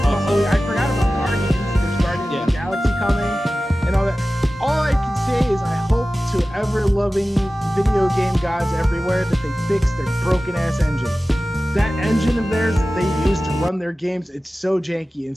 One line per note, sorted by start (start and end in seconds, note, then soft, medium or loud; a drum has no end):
0.00 0.24 G1 loud
0.00 1.74 G2 medium
0.00 1.73 D3 medium
0.00 2.92 G3 medium
0.00 0.28 A#3 medium
0.00 1.71 A#3 medium
0.00 0.77 G4 medium
0.00 0.29 D5 loud
0.00 kick loud
0.00 hi-hat pedal medium
0.00 ride medium
0.04 3.91 F3 medium
0.04 3.91 F4 medium
0.27 0.69 G1 loud
0.27 1.02 A#3 medium
0.27 0.53 D#5 loud
0.27 open hi-hat medium
0.51 1.80 D4 medium
0.51 0.77 D5 loud
0.51 kick loud
0.51 snare loud
0.51 ride medium
0.75 0.98 A#1 medium
0.75 1.26 G4 medium
0.75 1.01 C5 loud
0.75 open hi-hat medium
1.00 1.22 D2 loud
1.00 1.51 A#3 medium
1.00 1.26 G4 medium
1.00 kick loud
1.00 hi-hat pedal medium
1.00 ride medium
1.26 1.47 G1 medium
1.26 1.80 G4 medium
1.26 1.49 A#4 medium
1.26 open hi-hat medium
1.50 1.71 A#1 medium
1.50 2.50 A#3 medium
1.50 1.76 C5 loud
1.50 kick loud
1.50 snare loud
1.50 ride medium
1.75 1.96 G1 medium
1.75 2.00 G2 medium
1.75 2.96 D#3 medium
1.75 3.93 A#3 medium
1.75 2.00 A#4 medium
1.75 kick loud
1.75 open hi-hat medium
1.99 2.16 G1 loud
1.99 2.45 F4 medium
1.99 kick loud
1.99 snare loud
1.99 crash medium
2.48 2.65 G1 loud
2.48 kick loud
2.48 snare loud
2.72 3.66 F5 loud
2.85 3.01 G1 loud
2.85 kick loud
2.85 snare loud
2.98 3.94 D3 medium
3.09 3.26 A#1 loud
3.09 kick loud
3.09 snare loud
3.09 crash medium
3.21 3.46 D5 loud
3.45 3.96 A#4 loud
3.45 snare medium
3.70 mid tom medium
3.82 floor tom medium
3.94 4.15 A#1 medium
3.94 4.16 C5 medium
3.94 kick loud
3.94 closed hi-hat medium
4.17 4.60 A#1 medium
4.17 4.68 C5 medium
4.17 open hi-hat medium
4.43 kick loud
4.43 snare loud
4.43 closed hi-hat medium
4.67 5.09 C2 medium
4.67 4.92 A#4 medium
4.67 open hi-hat medium
4.92 5.86 G4 medium
4.92 kick medium
4.92 closed hi-hat medium
5.16 5.37 A1 medium
5.16 open hi-hat medium
5.41 5.62 A#1 medium
5.41 kick medium
5.41 snare loud
5.41 closed hi-hat medium
5.65 5.86 A1 medium
5.65 open hi-hat medium
5.90 6.11 A#1 medium
5.90 6.14 F4 medium
5.90 kick loud
5.90 closed hi-hat medium
6.14 6.56 A#1 medium
6.14 6.39 F4 medium
6.14 open hi-hat medium
6.39 6.85 F4 medium
6.39 kick loud
6.39 snare loud
6.39 closed hi-hat medium
6.62 6.84 C2 medium
6.62 open hi-hat medium
6.87 7.12 A#1 medium
6.87 kick loud
6.87 closed hi-hat medium
7.12 7.33 F1 medium
7.12 open hi-hat medium
7.36 7.58 A1 medium
7.36 7.82 G4 medium
7.36 kick medium
7.36 snare medium
7.36 closed hi-hat medium
7.61 7.82 A1 medium
7.61 open hi-hat medium
7.85 8.07 A#1 loud
7.85 8.31 G4 medium
7.85 kick loud
7.85 closed hi-hat medium
8.10 8.52 A#1 medium
8.10 open hi-hat medium
8.34 8.57 F4 medium
8.34 kick loud
8.34 snare loud
8.34 closed hi-hat medium
8.59 9.01 C2 medium
8.59 8.85 A4 medium
8.59 open hi-hat medium
8.83 9.29 A#4 medium
8.83 kick loud
8.83 closed hi-hat medium
9.09 9.29 A1 medium
9.09 open hi-hat medium
9.32 9.54 A#1 medium
9.32 9.78 C5 medium
9.32 kick medium
9.32 snare medium
9.32 closed hi-hat medium
9.57 9.78 A1 medium
9.57 open hi-hat medium
9.81 10.03 A#1 medium
9.81 10.07 C5 medium
9.81 kick loud
9.81 closed hi-hat medium
10.06 10.48 A#1 medium
10.06 10.57 A#4 medium
10.06 open hi-hat medium
10.31 kick loud
10.31 snare loud
10.31 closed hi-hat medium
10.55 10.77 C2 medium
10.55 10.78 D5 medium
10.55 open hi-hat medium
10.80 11.01 A#1 medium
10.80 11.05 A#4 medium
10.80 kick medium
10.80 closed hi-hat medium
11.04 11.26 F1 medium
11.04 11.15 D5 medium
11.04 open hi-hat medium
11.29 11.50 A1 medium
11.29 11.75 A#4 medium
11.29 kick medium
11.29 snare loud
11.29 closed hi-hat medium
11.54 11.75 D2 medium
11.54 open hi-hat soft
11.77 11.99 D#2 medium
11.77 13.68 D#3 medium
11.77 13.68 F3 medium
11.77 13.68 G3 medium
11.77 13.68 A#3 medium
11.77 13.68 F4 medium
11.77 12.26 G4 medium
11.77 12.00 C5 loud
11.77 kick loud
11.77 closed hi-hat medium
12.02 12.45 D#2 medium
12.02 12.75 A#3 medium
12.02 12.25 C5 medium
12.02 open hi-hat medium
12.26 13.24 G4 medium
12.26 12.52 C5 medium
12.26 kick loud
12.26 snare loud
12.26 closed hi-hat medium
12.51 12.93 F2 medium
12.51 12.99 D#4 medium
12.51 12.77 A#4 medium
12.51 open hi-hat medium
12.75 13.68 A#3 medium
12.75 13.68 A4 medium
12.75 kick loud
12.75 closed hi-hat medium
13.01 13.22 D2 medium
13.01 13.49 D#4 medium
13.01 open hi-hat medium
13.25 13.46 D#2 medium
13.25 13.68 G4 medium
13.25 kick medium
13.25 snare medium
13.25 closed hi-hat medium
13.50 13.68 D2 medium
13.50 13.68 D#4 medium
13.50 open hi-hat medium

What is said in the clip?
Also- oh, yeah, I forgot about Guardians. There's Guardians Yeah. of the Galaxy coming, and all that. All I can say is I hope to ever loving video game gods everywhere that they fix their broken ass engine. That engine of theirs that they use to run their games, it's so janky and